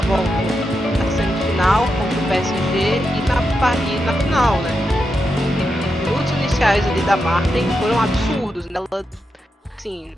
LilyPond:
<<
  \new Staff \with { instrumentName = "Clean electric guitar" } { \time 7/8 \key a \major \tempo 4 = 130 cis''16 e''16 gis''16 cis''8 e''8 d''16 cis''16 cis''16 gis''16 e''16 cis''8 | a'16 b'16 cis''8 a'8 cis''16 a'16 cis''8 b'16 cis''16 e''8 | cis''16 e''16 gis''16 cis''8 e''8 d''16 cis''16 cis''16 gis''16 e''16 cis''8 | a'16 b'16 cis''8 a'8 cis''16 b'16 cis''8 b'16 cis''16 d''8 |
b'16 d''16 fis''16 b'8 d''8 cis''16 b'16 b'16 fis''16 e''16 cis''8 | a'8 r2. | }
  \new Staff \with { instrumentName = "Overdriven electric guitar" } { \time 7/8 \key a \major <a, e a cis' e'>4 <a, e a cis' e'>4. <a cis' e'>8 <e a cis' e'>8 | <fis a cis' fis'>4 <fis a cis' fis'>4. <a cis' fis'>8 <fis a cis' fis'>8 | <e gis cis' e'>4 <e gis cis' e'>4. <gis cis' e'>8 <e gis cis' e'>8 | <e fis b e'>4 <e fis b e'>4. <fis b e'>8 <e fis b e'>8 |
<e fis b e'>4 <e fis b e'>4. <fis b e'>8 <e fis b e'>8 | <a, e a cis' e'>8 r2. | }
  \new Staff \with { instrumentName = "Picked electric bass" } { \clef bass \time 7/8 \key a \major a,,8 a,,16 a,8 r16 a,8 e,16 e,16 a,,16 r16 e,8 | fis,,16 r16 a,,16 a,,8. fis,8 fis,,16 r16 fis,,4 | e,,8 e,,16 e,8 r16 e,8 gis,,16 gis,,16 e,,16 r16 gis,,8 | e,,16 r16 fis,,16 fis,,8. e,8 e,,16 r16 fis,,4 |
b,,8 e,,16 e,8 r16 e,8 b,,16 b,,16 e,,16 r16 b,,8 | a,,8 r2. | }
  \new DrumStaff \with { instrumentName = "Drums" } \drummode { \time 7/8 <bd cymr>8 <bd cymr>8 <cymr sn>8 <cymr sn>8 <bd cymr sn>8 <bd cymr>8 <cymr sn>8 | <cymc bd>8 <bd cymr>8 <cymr sn>8 cymr8 cymr8 cymr8 cymr8 | <bd cymr>8 <bd cymr>8 <cymr sn>8 cymr8 <bd cymr>8 <bd cymr>8 <cymr sn>8 | <bd cymr>8 <bd cymr sn>8 <cymr sn>8 cymr8 cymr8 cymr8 cymr8 |
<bd cymr>8 <bd cymr>8 <cymr sn>8 cymr8 <bd sn>16 sn16 sn16 sn16 sn16 sn16 | <cymc bd>4 r4 r4. | }
>>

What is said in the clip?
volta a semifinal contra o PSG e na, e na final, né? Minutos iniciais ali da Martin foram absurdos. Né? Ela, assim,